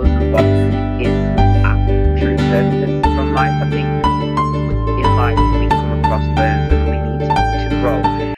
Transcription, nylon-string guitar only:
0.04 0.20 G3 medium
0.04 0.20 B3 medium
0.04 0.20 D4 medium
0.04 0.19 G4 medium
0.20 0.36 G3 medium
0.20 0.37 B3 soft
0.20 0.37 D4 medium
0.20 0.37 G4 medium
0.37 0.71 G2 medium
0.37 0.71 D3 medium
0.37 0.69 G3 medium
0.37 0.70 B3 medium
0.37 0.71 D4 medium
0.37 0.71 G4 loud
0.70 1.03 G3 medium
0.70 1.03 B3 medium
0.70 1.04 D4 medium
0.70 1.04 G4 medium
1.04 1.37 G2 medium
1.04 1.38 D3 medium
1.04 1.36 G3 medium
1.04 1.37 B3 medium
1.04 1.37 D4 medium
1.04 1.38 G4 medium
1.37 1.54 G3 medium
1.37 1.54 B3 medium
1.37 1.53 D4 medium
1.37 1.52 G4 medium
1.53 1.88 G3 soft
1.53 1.88 B3 soft
1.53 1.87 D4 medium
1.53 1.86 G4 medium
1.87 2.21 G3 soft
1.87 2.21 B3 soft
1.87 2.20 D4 soft
1.87 2.19 G4 soft
2.21 2.37 G3 medium
2.21 2.37 B3 medium
2.21 2.37 D4 medium
2.21 2.38 G4 medium
2.37 2.71 G2 medium
2.37 2.71 D3 medium
2.37 2.69 G3 medium
2.37 2.70 B3 medium
2.37 2.70 D4 medium
2.37 2.71 G4 loud
2.70 2.87 G3 medium
2.70 2.87 B3 medium
2.70 2.86 D4 medium
2.70 2.85 G4 medium
2.87 3.03 G3 soft
2.87 3.04 B3 soft
2.87 3.03 D4 medium
2.87 3.04 G4 medium
3.04 3.36 D3 medium
3.04 3.36 G3 medium
3.04 3.37 D4 medium
3.04 3.37 A4 loud
3.37 3.69 D3 medium
3.37 3.70 G3 medium
3.37 3.70 D4 medium
3.37 3.71 A4 medium
3.71 4.02 D3 medium
3.71 4.03 G3 medium
3.71 4.03 D4 medium
3.71 4.04 A4 medium
4.03 4.20 D3 medium
4.03 4.21 G3 medium
4.03 4.20 D4 medium
4.03 4.19 A4 medium
4.20 4.54 G3 soft
4.20 4.53 D4 medium
4.20 4.52 A4 medium
4.53 4.87 G3 soft
4.53 4.87 D4 medium
4.53 4.86 A4 medium
4.87 5.02 G3 soft
4.87 5.03 D4 medium
4.87 5.03 A4 medium
5.03 5.35 D3 medium
5.03 5.35 G3 medium
5.03 5.36 D4 medium
5.03 5.36 A4 loud
5.36 5.53 D3 medium
5.36 5.54 G3 medium
5.36 5.53 D4 medium
5.36 5.51 A4 medium
5.53 5.69 G3 soft
5.53 5.69 D4 medium
5.53 5.70 A4 medium
5.70 6.02 D3 medium
5.70 6.03 G3 medium
5.70 6.03 D4 medium
5.70 6.04 A4 loud
6.03 6.35 D3 medium
6.03 6.35 G3 medium
6.03 6.36 D4 medium
6.03 6.36 A4 medium
6.36 6.68 D3 medium
6.36 6.68 G3 medium
6.36 6.69 D4 medium
6.36 6.70 A4 medium
6.69 6.86 D3 medium
6.69 6.87 G3 medium
6.69 6.86 D4 medium
6.69 6.85 A4 medium
6.86 7.20 G3 soft
6.86 7.20 D4 medium
6.86 7.19 A4 medium
7.20 7.53 G3 soft
7.20 7.52 D4 medium
7.20 7.51 A4 medium
7.53 7.69 G3 medium
7.53 7.69 D4 medium
7.53 7.70 A4 medium
7.70 8.02 D3 medium
7.70 8.02 G3 medium
7.70 8.03 D4 medium
7.70 8.03 A4 medium
8.03 8.20 D3 medium
8.03 8.20 G3 medium
8.03 8.19 D4 medium
8.03 8.18 A4 medium
8.19 8.34 G3 medium
8.19 8.34 D4 medium
8.19 8.34 A4 medium

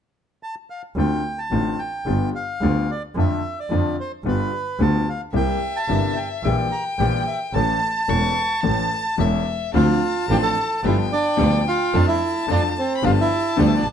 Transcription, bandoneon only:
0.43 0.55 A5 medium
0.70 0.82 F5 soft
0.99 1.40 G5 medium
1.39 1.80 A5 medium
1.79 2.30 G5 medium
2.35 2.91 F5 medium
2.91 3.03 D5 medium
3.19 3.60 E5 medium
3.60 3.97 D5 medium
4.00 4.12 C5 medium
4.28 4.83 B4 medium
4.82 5.09 A5 medium
5.09 5.21 F5 medium
5.36 5.78 G5 medium
5.76 6.19 A5 medium
6.16 6.29 G5 medium
6.44 6.56 E5 medium
6.72 6.84 A#5 medium
6.99 7.25 G5 medium
7.27 7.39 E5 medium
7.55 9.16 A5 medium
9.75 10.26 F4 medium
9.75 10.26 F5 medium
10.31 10.37 G4 medium
10.31 10.38 G5 medium
10.42 10.81 A4 medium
10.42 10.85 A5 medium
10.85 10.98 E4 medium
10.85 10.97 E5 medium
11.12 11.64 D4 medium
11.12 11.63 D5 medium
11.68 12.06 F4 medium
11.68 12.06 F5 medium
12.08 12.46 E4 medium
12.08 12.46 E5 medium
12.51 12.62 D4 medium
12.51 12.63 D5 medium
12.79 13.03 C4 medium
12.79 13.04 C5 medium
13.06 13.12 F4 medium
13.06 13.11 F5 medium
13.21 13.57 E4 medium
13.21 13.57 E5 medium
13.60 13.66 D4 medium
13.60 13.66 D5 medium
13.67 13.73 E5 medium
13.76 13.93 D4 medium
13.76 13.93 D5 medium

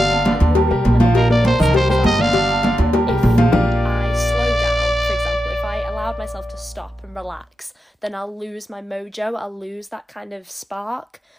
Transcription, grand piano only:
0.00 0.21 D3 medium
0.00 0.21 D4 medium
0.00 0.21 D5 medium
0.26 0.50 D3 medium
0.26 0.51 D4 medium
0.26 0.51 D5 medium
0.56 0.68 G3 medium
0.56 0.68 G4 medium
0.56 0.68 A#4 medium
0.71 0.95 G3 medium
0.71 0.95 G4 medium
0.71 0.95 A#4 medium
1.00 1.25 F3 loud
1.00 1.25 F4 medium
1.00 1.25 F5 medium
1.30 1.54 A#3 medium
1.30 1.55 A#4 medium
1.30 1.55 D5 medium
1.59 1.72 D#3 medium
1.59 1.72 D#4 medium
1.59 1.72 D#5 medium
1.74 1.87 G3 medium
1.74 1.87 G4 medium
1.74 1.87 A#4 medium
1.89 2.14 G3 medium
1.89 2.14 G4 medium
1.89 2.14 A#4 medium
2.19 2.31 D3 medium
2.19 2.31 D4 medium
2.19 2.32 D5 medium
2.34 2.58 D3 medium
2.34 2.58 D4 medium
2.34 2.59 D5 medium
2.64 2.88 D3 medium
2.64 2.88 D4 medium
2.64 2.88 D5 medium
2.93 3.06 G3 medium
2.93 3.06 G4 medium
2.93 3.06 A#4 medium
3.08 3.33 G3 medium
3.08 3.33 G4 medium
3.08 3.33 A#4 medium
3.38 3.50 F3 medium
3.38 3.50 F4 medium
3.38 3.51 F5 loud
3.52 7.36 A#3 medium
3.52 7.36 F4 medium
3.52 7.36 G4 medium
3.52 7.36 A#4 medium
3.52 7.36 D5 medium
3.52 7.36 F5 loud

